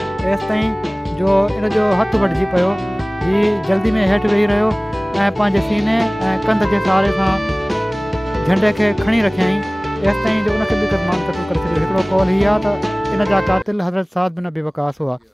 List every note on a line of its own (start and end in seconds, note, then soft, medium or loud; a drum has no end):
0.00 0.16 F#1 medium
0.00 0.19 F#3 medium
0.00 0.18 A3 medium
0.00 0.18 D4 medium
0.00 0.20 F#4 medium
0.00 0.17 G4 medium
0.00 0.18 A4 medium
0.00 0.17 B4 medium
0.19 0.56 G1 medium
0.19 0.40 A3 medium
0.19 0.40 D4 medium
0.19 0.41 D4 soft
0.19 0.41 G4 medium
0.19 0.41 A4 medium
0.19 1.02 A4 medium
0.19 0.41 B4 medium
0.19 kick medium
0.19 closed hi-hat medium
0.40 0.51 G3 medium
0.40 0.52 A3 medium
0.40 0.52 D4 medium
0.40 0.63 D4 medium
0.40 0.63 G4 medium
0.40 0.52 G4 medium
0.40 0.50 B4 medium
0.40 closed hi-hat medium
0.51 1.04 D4 soft
0.51 1.06 G4 soft
0.51 1.05 B4 soft
0.62 0.81 G1 medium
0.62 0.85 F#4 medium
0.62 0.84 A4 medium
0.62 kick medium
0.62 closed hi-hat medium
0.83 1.02 D2 medium
0.83 1.26 D4 medium
0.83 1.25 A4 medium
0.83 snare medium
0.83 closed hi-hat medium
1.05 1.27 G1 medium
1.05 1.47 A3 medium
1.05 1.48 D4 medium
1.05 1.49 G4 medium
1.05 1.49 B4 medium
1.05 kick medium
1.05 closed hi-hat medium
1.27 1.45 B1 medium
1.27 1.50 D4 medium
1.27 1.49 A4 medium
1.27 kick medium
1.27 closed hi-hat medium
1.48 1.67 A1 medium
1.48 1.69 A3 medium
1.48 1.70 D4 medium
1.48 1.71 G4 medium
1.48 1.90 G4 medium
1.48 1.90 B4 medium
1.48 1.71 B4 medium
1.48 kick medium
1.48 closed hi-hat medium
1.70 1.88 G1 medium
1.70 1.91 A3 medium
1.70 1.91 D4 medium
1.70 2.15 G4 loud
1.70 1.92 G4 medium
1.70 1.93 B4 medium
1.70 snare loud
1.70 closed hi-hat medium
1.91 2.10 B1 medium
1.91 2.13 A3 medium
1.91 2.14 D4 medium
1.91 2.13 F#4 medium
1.91 2.14 G4 medium
1.91 2.14 A4 medium
1.91 2.14 B4 medium
1.91 closed hi-hat medium
2.12 2.31 C2 medium
2.12 2.24 C3 medium
2.12 2.24 G3 medium
2.12 2.35 C4 medium
2.12 2.24 C4 medium
2.12 2.34 E4 medium
2.12 2.23 E4 medium
2.12 2.26 A4 loud
2.12 kick medium
2.12 closed hi-hat medium
2.24 2.78 G3 soft
2.24 2.78 C4 soft
2.24 2.78 E4 medium
2.24 2.58 G4 medium
2.35 2.58 C2 loud
2.35 2.56 E4 medium
2.35 2.56 G4 medium
2.35 kick medium
2.35 closed hi-hat medium
2.56 2.74 G1 medium
2.56 2.97 G3 medium
2.56 2.67 E4 medium
2.56 2.97 E4 medium
2.56 snare loud
2.56 closed hi-hat medium
2.68 3.01 F#4 medium
2.77 2.96 B1 medium
2.77 3.19 C3 medium
2.77 3.20 G3 medium
2.77 3.21 C4 medium
2.77 3.22 E4 medium
2.77 closed hi-hat medium
2.99 3.17 A1 medium
2.99 3.21 E4 medium
2.99 3.31 G4 medium
2.99 3.21 G4 medium
2.99 kick medium
2.99 closed hi-hat medium
3.21 3.39 G1 medium
3.21 3.40 C3 medium
3.21 3.42 G3 medium
3.21 3.42 C4 medium
3.21 3.43 E4 medium
3.21 3.62 F#4 medium
3.21 3.61 A4 medium
3.21 kick medium
3.21 closed hi-hat medium
3.32 3.67 E4 medium
3.42 3.61 E1 medium
3.42 3.62 C3 medium
3.42 3.63 G3 medium
3.42 3.64 C4 medium
3.42 3.64 E4 medium
3.42 snare loud
3.42 closed hi-hat medium
3.63 3.82 A1 medium
3.63 3.84 C3 medium
3.63 3.84 G3 medium
3.63 3.85 C4 medium
3.63 3.86 E4 medium
3.63 4.06 F#4 medium
3.63 3.85 G4 medium
3.63 closed hi-hat medium
3.85 4.03 B1 loud
3.85 3.96 B2 medium
3.85 3.96 F#3 medium
3.85 3.95 A3 medium
3.85 4.07 D4 medium
3.85 3.93 D4 medium
3.85 4.07 F#4 medium
3.85 kick medium
3.85 closed hi-hat medium
3.95 4.49 F#3 soft
3.95 4.50 A3 soft
3.95 4.51 D4 soft
4.06 4.25 B1 loud
4.06 4.47 F#4 medium
4.06 4.28 F#4 medium
4.06 4.28 A4 medium
4.06 kick medium
4.06 closed hi-hat medium
4.28 4.46 F#1 medium
4.28 4.69 F#4 medium
4.28 4.69 A4 medium
4.28 snare loud
4.28 closed hi-hat medium
4.49 4.68 A1 medium
4.49 4.71 B2 medium
4.49 4.71 F#3 medium
4.49 4.71 A3 medium
4.49 4.71 D4 medium
4.49 4.72 F#4 medium
4.49 kick medium
4.49 closed hi-hat medium
4.71 4.89 A1 loud
4.71 4.92 A2 medium
4.71 4.91 D3 medium
4.71 4.93 E3 medium
4.71 4.93 A3 medium
4.71 4.93 D4 medium
4.71 5.35 E4 medium
4.71 4.93 E4 medium
4.71 4.93 A4 medium
4.71 kick medium
4.71 closed hi-hat medium
4.92 5.11 G1 medium
4.92 5.12 D3 medium
4.92 5.13 E3 medium
4.92 5.14 A3 medium
4.92 5.15 D4 medium
4.92 5.34 G4 medium
4.92 5.33 B4 medium
4.92 kick medium
4.92 closed hi-hat medium
5.14 5.32 F#1 medium
5.14 5.34 D3 medium
5.14 5.35 E3 medium
5.14 5.35 A3 medium
5.14 5.36 D4 medium
5.14 snare loud
5.14 closed hi-hat medium
5.35 5.53 C2 medium
5.35 5.57 D3 medium
5.35 5.56 E3 medium
5.35 5.57 A3 medium
5.35 5.58 D4 medium
5.35 5.57 F#4 soft
5.35 5.57 A4 medium
5.35 open hi-hat medium
5.56 5.75 D2 loud
5.56 5.89 E3 medium
5.56 8.73 A3 medium
5.56 5.89 A3 medium
5.56 5.79 A3 medium
5.56 8.74 D4 medium
5.56 5.89 D4 medium
5.56 8.74 E4 medium
5.56 5.79 E4 loud
5.56 8.74 A4 medium
5.56 5.87 A4 medium
5.56 kick loud
5.56 crash medium
5.56 tambourine soft
5.77 5.96 D2 loud
5.77 6.01 F#4 medium
5.77 6.00 A4 medium
5.77 ride medium
5.77 tambourine soft
5.89 6.20 A3 soft
5.89 6.21 D4 soft
5.89 6.21 A4 medium
5.99 6.18 A1 medium
5.99 6.41 E4 medium
5.99 6.40 A4 medium
5.99 snare loud
5.99 ride medium
5.99 tambourine medium
6.20 6.39 C2 medium
6.20 6.53 D3 medium
6.20 6.52 E3 medium
6.20 6.52 A3 medium
6.20 6.52 D4 medium
6.20 6.51 A4 medium
6.20 ride medium
6.20 tambourine medium
6.42 6.61 B1 loud
6.42 6.65 E4 medium
6.42 6.63 A4 medium
6.42 6.65 A4 medium
6.42 ride medium
6.52 7.31 D3 medium
6.52 6.96 E3 medium
6.52 6.99 A3 medium
6.52 6.97 D4 medium
6.52 6.96 A4 medium
6.63 6.82 A1 medium
6.63 7.05 G4 medium
6.63 7.08 C5 loud
6.63 7.05 B5 medium
6.63 kick medium
6.63 ride medium
6.85 7.06 F#1 medium
6.85 snare loud
6.85 ride medium
6.85 tambourine medium
6.96 7.28 A3 soft
6.96 7.29 D4 medium
6.96 7.28 A4 medium
7.05 7.24 C2 medium
7.05 7.28 F#4 medium
7.05 7.29 A4 medium
7.05 7.69 D5 loud
7.05 kick medium
7.05 ride medium
7.05 tambourine medium
7.26 7.46 D2 loud
7.26 7.60 E3 medium
7.26 7.50 A3 medium
7.26 7.61 A3 medium
7.26 7.60 D4 medium
7.26 7.49 E4 loud
7.26 kick loud
7.26 ride medium
7.26 tambourine soft
7.31 7.58 A4 medium
7.49 7.72 D2 loud
7.49 7.71 F#4 medium
7.49 7.70 A4 medium
7.49 kick medium
7.49 ride medium
7.49 tambourine soft
7.60 7.93 A3 soft
7.60 7.93 D4 soft
7.60 7.92 A4 medium
7.70 7.92 A1 medium
7.70 8.12 E4 medium
7.70 8.11 A4 medium
7.70 7.93 B4 medium
7.70 snare loud
7.70 ride medium
7.70 tambourine medium
7.92 8.10 C2 medium
7.92 8.24 D3 medium
7.92 8.25 E3 medium
7.92 8.25 A3 medium
7.92 8.25 D4 medium
7.92 8.12 A4 medium
7.92 8.24 A4 medium
7.92 ride medium
7.92 tambourine medium
8.13 8.31 B1 medium
8.13 8.35 E4 medium
8.13 8.73 A4 medium
8.13 8.35 A4 medium
8.13 kick loud
8.13 ride medium
8.13 tambourine soft
8.26 9.63 D3 medium
8.26 8.69 E3 medium
8.26 8.69 A3 medium
8.26 8.68 D4 medium
8.26 8.67 A4 medium
8.34 8.53 A1 medium
8.34 8.76 G4 medium
8.34 8.75 B4 medium
8.34 kick medium
8.34 ride medium
8.34 tambourine soft
8.56 8.74 F#1 loud
8.56 snare loud
8.56 ride medium
8.56 tambourine medium
8.67 8.99 A3 soft
8.67 8.99 D4 medium
8.67 8.99 A4 medium
8.76 8.95 F#1 medium
8.76 8.96 A3 medium
8.76 8.97 D4 medium
8.76 8.99 E4 medium
8.76 8.99 F#4 medium
8.76 8.99 A4 medium
8.76 ride medium
8.76 tambourine medium
8.97 9.17 G1 loud
8.97 12.36 A3 medium
8.97 9.32 A3 medium
8.97 12.37 D4 medium
8.97 9.21 D4 medium
8.97 9.32 D4 medium
8.97 9.20 G4 loud
8.97 12.37 G4 medium
8.97 12.38 A4 medium
8.97 kick loud
8.97 ride medium
8.97 tambourine soft
9.02 9.31 G4 medium
9.02 9.30 B4 medium
9.20 9.38 G1 loud
9.20 9.41 F#4 medium
9.20 9.41 A4 medium
9.20 ride medium
9.20 tambourine soft
9.32 9.63 D4 soft
9.32 9.64 G4 soft
9.32 9.63 B4 medium
9.40 9.63 D2 medium
9.40 9.82 D4 medium
9.40 9.82 A4 medium
9.40 snare loud
9.40 ride medium
9.40 tambourine medium
9.63 9.81 E2 medium
9.63 9.95 G3 medium
9.63 9.95 A3 medium
9.63 9.95 D4 medium
9.63 9.94 G4 medium
9.63 9.97 B4 medium
9.63 ride medium
9.63 tambourine medium
9.84 10.02 D2 loud
9.84 10.07 D4 medium
9.84 9.94 A4 medium
9.84 10.06 A4 medium
9.84 ride medium
9.84 tambourine soft
9.96 10.39 G3 medium
9.96 10.41 A3 medium
9.96 10.40 D4 medium
9.96 10.38 G4 medium
10.04 10.24 B1 medium
10.04 10.47 G4 medium
10.04 10.46 C5 loud
10.04 10.46 B5 medium
10.04 kick medium
10.04 ride medium
10.27 10.45 G1 loud
10.27 snare loud
10.27 ride medium
10.27 tambourine medium
10.38 10.70 D4 soft
10.38 10.70 G4 medium
10.38 10.70 B4 medium
10.48 10.67 F#1 loud
10.48 10.69 F#4 medium
10.48 10.70 A4 medium
10.48 11.15 D5 loud
10.48 kick medium
10.48 ride medium
10.48 tambourine medium
10.70 10.88 G1 loud
10.70 11.02 A3 medium
10.70 11.02 D4 medium
10.70 10.92 D4 medium
10.70 10.91 F#4 loud
10.70 11.03 G4 medium
10.70 11.01 B4 medium
10.70 kick loud
10.70 ride medium
10.70 tambourine soft
10.91 11.09 G1 loud
10.91 11.13 E4 medium
10.91 11.12 G4 medium
10.91 kick medium
10.91 ride medium
10.91 tambourine soft
11.02 11.33 D4 soft
11.02 11.33 G4 medium
11.02 11.34 B4 medium
11.12 11.31 D2 medium
11.12 11.54 D4 medium
11.12 11.53 G4 medium
11.12 11.34 B4 loud
11.12 snare loud
11.12 ride medium
11.12 tambourine medium
11.33 11.52 E2 medium
11.33 11.66 G3 medium
11.33 11.66 A3 medium
11.33 11.66 D4 medium
11.33 11.66 G4 medium
11.33 11.44 A4 medium
11.33 11.65 B4 medium
11.33 ride medium
11.33 tambourine medium
11.54 11.78 D2 loud
11.54 11.77 G4 medium
11.54 12.16 A4 medium
11.54 11.76 B4 medium
11.54 kick loud
11.54 ride medium
11.67 12.10 G3 medium
11.67 12.10 A3 medium
11.67 12.10 D4 medium
11.67 12.08 G4 medium
11.67 12.06 B4 medium
11.75 11.95 B1 medium
11.75 12.18 F#4 medium
11.75 12.17 A4 medium
11.75 kick medium
11.75 ride medium
11.75 tambourine soft
11.97 12.16 G1 loud
11.97 snare loud
11.97 ride medium
11.97 tambourine medium
12.07 12.40 D4 medium
12.07 12.41 G4 medium
12.07 12.40 B4 medium
12.18 12.38 C2 loud
12.18 12.42 F#4 medium
12.18 12.41 A4 medium
12.18 kick medium
12.18 open hi-hat medium
12.18 ride medium
12.18 tambourine medium
12.40 12.59 D2 loud
12.40 12.73 E3 medium
12.40 13.63 A3 medium
12.40 12.73 A3 medium
12.40 12.63 A3 medium
12.40 13.63 D4 medium
12.40 12.72 D4 medium
12.40 12.63 E4 loud
12.40 13.63 E4 medium
12.40 12.70 A4 medium
12.40 13.63 A4 medium
12.40 kick loud
12.40 hi-hat pedal medium
12.40 ride medium
12.40 tambourine soft
12.61 12.80 D2 medium
12.61 12.84 F#4 medium
12.61 12.83 A4 medium
12.61 ride medium
12.61 tambourine soft
12.71 13.04 A3 soft
12.71 13.05 D4 soft
12.71 13.04 A4 medium
12.82 13.01 A1 medium
12.82 13.25 E4 medium
12.82 13.27 A4 medium
12.82 13.24 A4 medium
12.82 snare loud
12.82 ride medium
12.82 tambourine medium
13.04 13.23 C2 medium
13.04 13.37 D3 medium
13.04 13.36 E3 medium
13.04 13.36 A3 medium
13.04 13.36 D4 medium
13.04 13.35 A4 medium
13.04 ride medium
13.04 tambourine medium
13.25 13.44 B1 loud
13.25 13.48 E4 medium
13.25 13.48 A4 medium
13.25 13.63 C5 loud
13.25 ride medium
13.25 tambourine soft
13.36 13.63 D3 medium
13.36 13.63 E3 medium
13.36 13.63 A3 medium
13.36 13.63 D4 medium
13.36 13.63 A4 medium
13.47 13.63 A1 medium
13.47 13.63 G4 medium
13.47 13.63 B4 medium
13.47 kick medium
13.47 ride medium